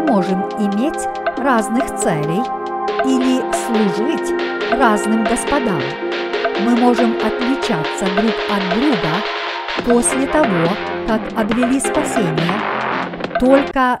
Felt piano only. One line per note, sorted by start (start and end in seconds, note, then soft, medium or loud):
0.00 0.25 D#4 medium
1.37 1.65 C4 loud
2.02 2.30 G#4 medium
2.88 3.07 G#4 medium
3.10 3.38 F4 medium
3.42 3.70 F4 medium
3.74 3.93 G#4 medium
3.96 4.24 F4 medium
4.29 4.57 F4 medium
4.61 4.80 G#4 medium
4.82 5.11 F4 medium
5.15 5.43 F4 medium
5.47 5.66 G#4 loud
5.69 5.97 F4 medium
6.01 6.29 F4 medium
6.33 6.52 G#4 medium
6.55 6.75 F4 loud
6.77 6.95 G#4 loud
6.98 7.18 F4 loud
7.20 7.39 G#4 loud
7.41 7.61 F4 medium
7.63 7.82 G#4 loud
7.84 8.04 F4 loud
8.06 8.25 G#4 loud
8.28 8.46 G#4 loud
8.49 8.68 G#4 loud
8.71 8.90 G#4 loud
8.92 9.11 G#4 loud
9.14 9.33 G#4 loud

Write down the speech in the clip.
можем иметь разных целей или служить разным господам. Мы можем отличаться друг от друга после того, как обрели спасение, только